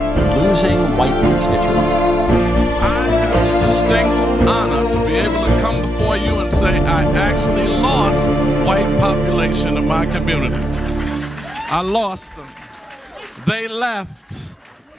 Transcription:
0.00 2.29 D1 medium
0.00 2.24 F3 loud
0.00 2.24 A3 loud
0.00 2.24 D4 loud
0.00 0.15 E4 loud
0.00 2.24 F4 loud
0.00 2.24 A4 loud
0.00 0.16 E5 loud
0.00 2.23 F5 loud
0.00 sub drop medium
0.16 0.24 D2 loud
0.16 0.41 F3 medium
0.16 0.95 D4 loud
0.16 0.94 D5 loud
0.16 taiko loud
0.43 0.51 D2 medium
0.43 0.52 F3 medium
0.43 taiko rim soft
0.69 0.77 D2 medium
0.69 0.78 F3 medium
0.69 taiko low-mid medium
0.95 1.04 D2 medium
0.95 1.05 F3 medium
0.95 1.22 G4 loud
0.95 1.21 G5 loud
1.22 1.30 D2 loud
1.22 1.31 D2 loud
1.22 1.47 F3 loud
1.22 1.48 F4 loud
1.22 1.48 F5 loud
1.22 taiko medium
1.49 1.57 D2 medium
1.49 1.58 F3 medium
1.49 2.27 F4 loud
1.49 2.27 F5 loud
1.49 taiko low-mid medium
1.76 1.84 D2 medium
1.76 1.84 F3 medium
2.27 6.52 A#1 loud
2.27 2.36 A#1 loud
2.27 2.37 A#2 loud
2.27 6.22 F3 loud
2.27 2.53 F3 loud
2.27 6.26 A#3 loud
2.27 6.29 A#3 loud
2.27 6.49 D4 medium
2.27 6.23 D4 loud
2.27 3.08 D4 loud
2.27 6.49 F4 loud
2.27 6.23 F4 loud
2.27 6.53 A#4 medium
2.27 3.06 D5 loud
2.27 6.49 F5 medium
2.27 taiko loud
2.55 2.63 A#1 medium
2.55 2.63 A#2 medium
2.55 2.64 F3 medium
2.55 taiko rim soft
2.81 2.89 A#1 medium
2.81 2.89 A#2 medium
2.81 2.90 F3 medium
2.81 taiko low-mid medium
3.08 3.16 A#1 loud
3.08 3.16 A#2 medium
3.08 3.16 F3 medium
3.08 3.34 E4 loud
3.08 3.35 E5 loud
3.34 3.43 A#1 loud
3.34 3.43 A#2 loud
3.34 3.59 F3 loud
3.34 3.86 F4 loud
3.34 3.88 F5 loud
3.34 taiko medium
3.61 3.69 A#1 medium
3.61 3.69 A#2 loud
3.61 3.69 F3 medium
3.61 taiko low-mid medium
3.87 3.96 A#1 medium
3.87 3.95 A#2 loud
3.87 3.96 F3 medium
3.87 4.05 E4 loud
3.87 4.05 E5 loud
4.05 4.23 D4 loud
4.05 4.23 D5 loud
4.23 4.40 C4 loud
4.23 4.41 C5 loud
4.40 4.49 A#1 loud
4.40 4.49 A#2 loud
4.40 4.65 F3 loud
4.40 5.20 A#3 loud
4.40 5.19 A#4 loud
4.40 taiko loud
4.67 4.75 A#1 medium
4.67 4.75 A#2 medium
4.67 4.76 F3 medium
4.94 5.02 A#1 medium
4.94 5.02 A#2 medium
4.94 5.02 F3 medium
4.94 taiko low-mid medium
5.20 5.29 A#1 medium
5.20 5.29 A#2 medium
5.20 5.29 F3 loud
5.20 5.46 E4 loud
5.20 5.47 E5 loud
5.46 5.55 A#1 loud
5.46 5.55 A#2 loud
5.46 5.71 F3 loud
5.46 5.72 D4 loud
5.46 5.72 D5 loud
5.46 taiko medium
5.73 5.82 A#1 medium
5.73 5.82 A#2 medium
5.73 5.81 F3 medium
5.73 6.51 D4 loud
5.73 6.51 D5 loud
5.73 taiko mid loud
5.99 6.08 A#1 medium
5.99 6.08 A#2 medium
5.99 6.08 F3 medium
5.99 taiko low-mid medium
6.26 taiko low medium
6.52 11.06 D1 medium
6.52 11.07 D2 loud
6.52 11.06 D3 medium
6.52 11.07 F3 loud
6.52 11.07 A3 medium
6.52 11.07 A3 loud
6.52 11.05 D4 medium
6.52 11.06 D4 medium
6.52 11.07 D4 medium
6.52 11.06 F4 medium
6.52 11.06 A4 loud
6.52 11.06 D5 loud
6.52 11.06 F5 loud
6.52 taiko loud
6.52 impact medium

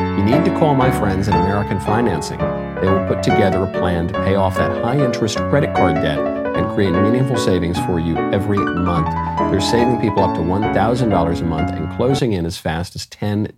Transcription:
0.00 0.32 F#2 medium
0.00 0.31 A4 medium
0.00 0.33 A5 medium
0.32 0.77 F#3 medium
0.32 0.77 A3 medium
0.32 0.77 C#4 medium
0.32 0.78 E4 medium
0.32 0.80 E5 loud
0.80 1.32 D2 medium
0.80 1.29 F#3 medium
0.80 1.30 B3 soft
0.80 1.30 D4 soft
0.80 1.30 F#4 medium
0.80 1.33 F#5 medium
1.32 1.86 C#2 medium
1.32 1.84 A4 medium
1.32 1.87 A5 medium
1.86 2.36 F#3 soft
1.86 2.37 G#3 soft
1.86 2.37 F#4 medium
1.86 2.41 G#4 soft
1.86 2.65 G#5 medium
2.40 2.87 C#2 medium
2.40 2.84 F3 soft
2.40 2.85 G#3 soft
2.40 2.85 G#4 soft
2.40 2.77 D5 medium
2.77 2.88 B4 medium
2.87 3.30 F#2 medium
2.87 2.98 C#5 medium
2.97 3.08 E5 medium
3.07 3.19 D5 medium
3.19 3.31 E5 medium
3.30 3.71 F#3 medium
3.30 3.71 A3 medium
3.30 3.71 F#4 medium
3.30 3.53 F#5 medium
3.52 3.75 E5 medium
3.74 4.11 F#3 soft
3.74 4.12 A3 soft
3.74 4.12 F#4 soft
3.74 4.15 D5 medium
4.14 4.56 F#2 medium
4.14 4.54 C#5 medium
4.56 4.94 G#3 medium
4.56 4.95 B3 medium
4.56 4.95 F4 medium
4.56 4.78 C#5 medium
4.77 4.88 D5 medium
4.88 4.98 F5 medium
4.99 5.33 G#3 soft
4.99 5.33 B3 soft
4.99 5.33 F4 soft
4.99 5.36 D5 medium
5.36 5.74 F#2 medium
5.36 5.54 C#5 medium
5.54 5.64 D5 soft
5.65 5.75 E5 medium
5.76 6.13 A3 soft
5.76 6.13 C#4 medium
5.76 6.13 F#4 medium
5.76 5.96 F#5 medium
5.96 6.16 E5 medium
6.16 6.52 A3 soft
6.16 6.52 C#4 soft
6.16 6.52 F#4 soft
6.16 6.26 D5 medium
6.26 6.35 E5 medium
6.36 6.45 D5 medium
6.45 6.55 B4 medium
6.54 6.94 A2 medium
6.54 6.84 C#5 medium
6.85 6.95 B4 soft
6.94 7.31 A3 medium
6.94 7.32 C#4 medium
6.94 7.32 F#4 medium
6.94 7.35 C#5 medium
7.34 7.72 A3 soft
7.34 7.72 C#4 soft
7.34 7.72 F#4 soft
7.34 7.55 B4 medium
7.75 8.16 B2 medium
7.75 8.17 G#5 medium
8.16 8.55 A3 medium
8.16 8.55 D4 medium
8.16 8.55 F#4 medium
8.16 8.58 F#5 medium
8.57 8.93 A3 soft
8.57 8.93 D4 soft
8.57 8.93 F#4 soft
8.57 8.68 D6 medium
8.67 8.77 F#6 medium
8.77 8.87 E6 medium
8.86 8.96 D6 medium
8.95 9.37 E2 medium
8.95 9.06 C#6 medium
9.06 9.17 A5 medium
9.16 9.27 B5 medium
9.27 9.38 A5 medium
9.37 9.76 G#3 medium
9.37 9.76 D4 medium
9.37 9.77 E4 medium
9.37 9.59 B5 medium
9.58 9.69 G#5 medium
9.68 9.79 A5 medium
9.78 10.16 G#3 soft
9.78 10.16 D4 soft
9.78 10.17 E4 soft
9.78 10.10 G#5 medium
10.08 10.19 B5 medium
10.18 10.63 A2 medium
10.18 10.60 A3 soft
10.18 10.60 C#4 soft
10.18 10.61 E4 soft
10.18 10.63 A5 medium
10.62 11.10 C#2 medium
10.62 11.07 A3 soft
10.62 11.07 C#4 soft
10.62 11.08 F#4 soft
10.62 10.99 F#5 medium
10.98 11.11 D5 soft
11.11 11.58 C#2 soft
11.11 11.55 B3 soft
11.11 11.55 C#4 soft
11.11 11.56 G#4 soft
11.11 11.57 F5 medium
11.58 12.09 F#2 soft
11.58 12.10 F5 medium
12.10 12.19 A3 soft
12.10 12.19 C#4 soft
12.10 12.19 A4 soft
12.10 12.19 F#5 soft

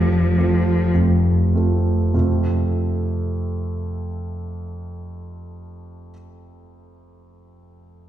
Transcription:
0.00 0.95 F1 soft
0.00 0.94 F2 soft
0.00 0.89 F3 soft
0.00 0.37 A3 soft
0.00 0.38 C4 soft
0.00 0.38 F4 soft
0.37 0.90 A3 soft
0.37 0.90 C4 soft
0.37 0.90 F4 soft
0.94 1.52 F1 soft
0.94 1.52 F2 soft
1.54 2.10 A3 soft
1.54 2.10 C4 soft
1.54 2.10 F4 soft
2.14 6.10 F2 soft
2.14 6.11 C3 soft
2.14 6.11 A3 soft
2.14 6.11 C4 soft
2.14 6.12 F4 soft
2.14 6.12 A4 soft

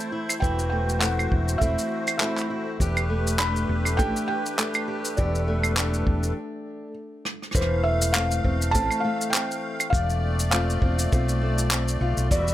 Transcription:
0.00 0.41 E3 medium
0.00 0.72 A3 medium
0.00 6.33 A3 medium
0.00 1.01 C4 medium
0.00 0.11 E4 medium
0.00 0.41 E4 medium
0.00 2.77 C5 medium
0.00 shaker soft
0.12 0.41 E4 medium
0.29 claves medium
0.29 shaker medium
0.40 1.27 E1 medium
0.40 2.80 E3 medium
0.40 1.01 E4 medium
0.40 2.78 F#4 medium
0.40 0.68 G5 medium
0.40 kick loud
0.40 shaker medium
0.59 shaker soft
0.70 1.01 A3 medium
0.70 0.99 G5 medium
0.89 shaker medium
0.99 1.61 A3 medium
0.99 1.60 C4 medium
0.99 1.61 E4 medium
0.99 1.56 F#5 medium
0.99 clap medium
0.99 shaker medium
1.19 claves medium
1.19 shaker soft
1.32 1.56 E1 medium
1.32 kick medium
1.48 shaker medium
1.58 1.75 E1 medium
1.58 2.20 A3 medium
1.58 2.20 C4 medium
1.58 2.16 E5 medium
1.58 kick loud
1.58 shaker medium
1.62 2.21 E4 medium
1.78 shaker soft
2.07 claves medium
2.07 shaker medium
2.18 3.09 A3 medium
2.18 2.87 C4 medium
2.18 2.62 E5 medium
2.18 clap medium
2.22 2.49 E4 medium
2.22 shaker medium
2.38 clap soft
2.38 shaker soft
2.50 2.80 E4 medium
2.80 3.65 E1 medium
2.80 5.16 E2 medium
2.80 5.15 G4 medium
2.80 3.39 G4 medium
2.80 6.33 B4 medium
2.80 kick medium
2.80 shaker medium
2.97 claves medium
2.97 shaker soft
3.10 3.39 A3 medium
3.27 shaker medium
3.39 3.98 A3 medium
3.39 3.98 D4 medium
3.39 3.98 G4 medium
3.39 4.00 B5 loud
3.39 clap medium
3.39 shaker medium
3.56 shaker soft
3.69 3.99 E1 medium
3.85 claves medium
3.85 shaker medium
3.97 4.12 A1 medium
3.97 4.58 A3 medium
3.97 4.58 D4 medium
3.97 4.58 G4 medium
3.97 4.26 G5 loud
3.97 kick loud
3.97 shaker medium
4.16 shaker soft
4.28 5.13 G5 loud
4.46 shaker medium
4.58 5.47 A3 medium
4.58 5.77 D4 medium
4.58 4.87 G4 medium
4.58 clap medium
4.58 shaker medium
4.74 claves medium
4.74 shaker soft
4.88 5.17 G4 medium
5.05 shaker medium
5.17 6.03 E1 medium
5.17 6.37 E2 medium
5.17 5.77 G4 medium
5.17 6.36 A4 medium
5.17 6.91 D5 medium
5.17 kick loud
5.17 shaker medium
5.35 shaker soft
5.48 5.77 A3 medium
5.63 claves medium
5.63 shaker medium
5.77 6.87 A3 medium
5.77 6.37 D4 medium
5.77 6.37 G4 medium
5.77 clap medium
5.77 shaker medium
5.94 shaker soft
6.07 6.31 E1 medium
6.07 kick loud
6.23 shaker medium
7.25 cross-stick medium
7.42 cross-stick soft
7.51 8.40 E1 medium
7.51 7.83 C5 medium
7.51 kick loud
7.51 cross-stick soft
7.51 shaker medium
7.56 10.56 E3 medium
7.56 12.27 A3 medium
7.56 9.91 F5 medium
7.61 cross-stick soft
7.84 8.15 E5 medium
8.02 shaker medium
8.13 8.73 A3 medium
8.13 8.43 C4 medium
8.13 8.75 F5 loud
8.13 clap medium
8.13 shaker medium
8.31 shaker medium
8.44 8.75 E1 medium
8.44 8.74 C4 medium
8.44 kick medium
8.62 shaker medium
8.71 8.88 A1 medium
8.71 9.03 A3 medium
8.71 9.32 C4 medium
8.71 9.00 A5 loud
8.71 kick loud
8.71 shaker medium
8.91 claves medium
8.91 shaker soft
9.00 9.33 F5 medium
9.04 10.51 A3 medium
9.21 shaker medium
9.30 10.52 C4 medium
9.30 9.93 G5 medium
9.30 clap loud
9.35 shaker medium
9.51 shaker medium
9.80 claves medium
9.80 shaker medium
9.90 10.78 E1 loud
9.90 10.49 F5 medium
9.90 kick loud
9.90 shaker medium
9.94 12.29 D5 medium
10.10 shaker soft
10.39 shaker medium
10.51 11.11 A3 medium
10.51 10.81 C4 medium
10.51 11.12 F4 medium
10.51 11.07 F5 medium
10.51 clap medium
10.51 shaker medium
10.70 shaker soft
10.82 11.06 E1 medium
10.82 11.12 C4 medium
10.82 kick loud
10.99 shaker medium
11.12 11.97 B1 loud
11.12 11.40 A3 medium
11.12 11.70 C4 medium
11.12 12.00 F4 medium
11.12 kick loud
11.12 shaker medium
11.29 shaker medium
11.41 12.37 A3 medium
11.58 shaker medium
11.71 12.37 C4 medium
11.71 clap loud
11.71 shaker medium
11.88 shaker medium
12.01 12.14 B1 medium
12.01 12.37 F4 medium
12.17 12.28 B1 medium
12.17 shaker medium
12.31 12.54 E1 loud
12.31 12.54 E2 medium
12.31 12.54 G3 medium
12.31 12.54 F#4 medium
12.31 12.54 D5 medium
12.31 12.54 E5 medium
12.31 kick loud
12.31 shaker medium
12.48 shaker soft

